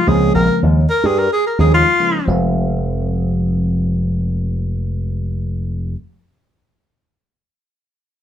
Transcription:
0.07 C#2 C#3 F3 G#3 A#3 C4 G#4
0.35 A#1 A#4
0.49 muted slap bass stroke
0.63 D#2
0.90 A#4
1.03 G2 G#4
1.19 A#4
1.33 G#4
1.46 A#4
1.58 D#2 C#3 F3 G#3 A#3 D#4 G#4
1.74 F4
2.00 C#3 F3 G#3 A#3 C#4
2.26 F1 F3 G#3
2.30 C4

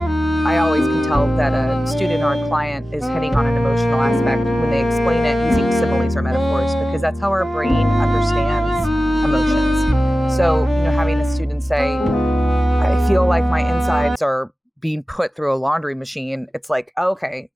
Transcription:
Already playing: D#2 G3 A#3 F4 D5
0.07 D#4
0.77 D#3 C4 G4
1.14 A#1 C4
1.91 D4
3.01 C4
3.32 A#1 A#3
4.05 G#3 C4
4.09 C#4 F4
4.45 A#3
5.48 D#2 G3 A#3 C#4
5.54 F4
6.31 C#4
7.40 F4
7.64 A#3 C4
7.70 G#1 D#3
7.75 F4
8.78 G1
8.84 D#4
9.47 C4 D5
9.87 C2
9.93 C4
10.67 D4
11.78 C4
12.00 G#3 B3
12.06 C#2 D#4
12.12 B3 F4
13.19 B3

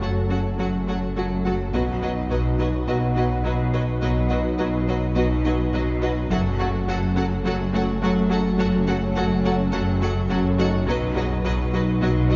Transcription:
Already playing: F#1 F#3 A3 C#4 F#4 A4
0.01 F#1 F#2 F#3 F#4 A4 F#5
0.30 F#3 C#4 F#4 A4 F#5
0.59 F#1 F#2 F#3 F#4 A4 F#5
0.88 F#3 A3 F#4 A4 F#5
1.16 F#1 F#2 F#3 A3 F#4 A4 F#5
1.45 F#3 F#4 A4 F#5
1.73 B1 B2 F#3 B3 D#4 F#4 B4 D#5 F#5
2.02 F#3 F#4 B4 D#5
2.30 B1 B2 F#3 F#4 B4 D#5
2.58 F#3 D#4 F#4 B4 D#5
2.87 B1 B2 F#3 B3 F#4 B4 D#5 F#5
3.16 F#3 D#4 F#4 B4 D#5
3.44 B1 B2 F#3 D#4 F#4 B4 D#5
3.73 F#3 F#4 B4 D#5
4.01 B1 B2 F#3 B3 F#4 B4 D#5
4.30 F#3 F#4 B4 D#5
4.58 B1 B2 F#3 F#4 B4 D#5
4.87 F#3 F#4 B4 C#5 D#5
5.15 B1 B2 F#3 B3 F#4 B4 D#5
5.44 F#3 D#4 F#4 B4 D#5
5.73 B1 B2 F#3 D#4 F#4 B4 D#5
6.02 F#3 F#4 B4 D#5
6.29 F#1 F#2 F#3 A3 C#4 F#4 A4 E5 F#5
6.59 F#3 F#4 A4 F#5
6.87 F#1 F#2 F#3 F#4 A4 F#5
7.16 F#3 C#4 F#4 A4 F#5
7.44 F#1 F#2 F#3 F#4 A4 F#5
7.73 F#3 A3 F#4 A4 F#5
8.02 F#1 F#2 F#3 A3 F#4 A4 F#5
8.30 F#3 F#4 A4 F#5
8.58 F#1 F#2 F#3 F#4 A4 F#5
8.87 F#3 F#4 A4 F#5
9.15 F#1 F#2 F#3 F#4 A4 F#5
9.44 F#3 C#4 F#4 A4 F#5
9.72 F#1 F#2 F#3 F#4 A4 F#5
10.01 F#3 A3 F#4 A4 F#5
10.30 F#1 F#2 F#3 A3 F#4 A4 F#5
10.59 F#3 D#4 F#4 A4 D#5 F#5
10.87 B1 B2 F#3 B3 D#4 F#4 B4 D#5
11.15 F#3 F#4 G#4 B4 D#5
11.44 B1 B2 F#3 F#4 B4 D#5
11.73 F#3 F#4 B4 D#5
12.01 B1 B2 F#3 B3 F#4 B4 D#5
12.30 F#3 D#4 F#4 B4 D#5

